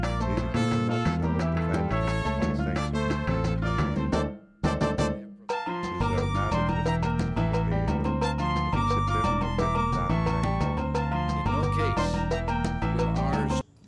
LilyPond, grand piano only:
\new Staff \with { instrumentName = "Grand piano" } { \time 4/4 \key d \minor \tempo 4 = 176 <f' f'' f'''>8 <a a' a''>4 <bes c'' f''>4 <f' f'' f'''>4 <bes bes' bes''>8 | <e e' e''>4 <g g' g''>8 <e' e'' e'''>4 <a a' a''>4 <f' f'' f'''>8~ | <f' f'' f'''>8 <a a' a''>4 <c' c'' c'''>4 <f' f'' f'''>4 <c' c'' c'''>8 | <a' c'' d''>8 r4 <a' c'' d''>8 <a' c'' d''>8 <a' c'' d''>8 r4 |
r8 <f f' f''>4 <bes bes' bes''>4 <f' f'' f'''>8 <d' d'' d'''>4 | <e e' e''>8 <bes bes' bes''>4 <e e' e''>4 <g g' g''>4 <c' c'' c'''>8~ | <c' c'' c'''>8 <f f' f''>4 <bes bes' bes''>4 <f' f'' f'''>8 <d' d'' d'''>4 | <e e' e''>8 <bes bes' bes''>4 <e e' e''>4 <g g' g''>4 <c' c'' c'''>8~ |
<c' c'' c'''>8 <f f' f''>4 <bes bes' bes''>4 <f' f'' f'''>8 <d' d'' d'''>4 | <e e' e''>8 <bes bes' bes''>4 <e e' e''>4 <g g' g''>4 <c' c'' c'''>8 | }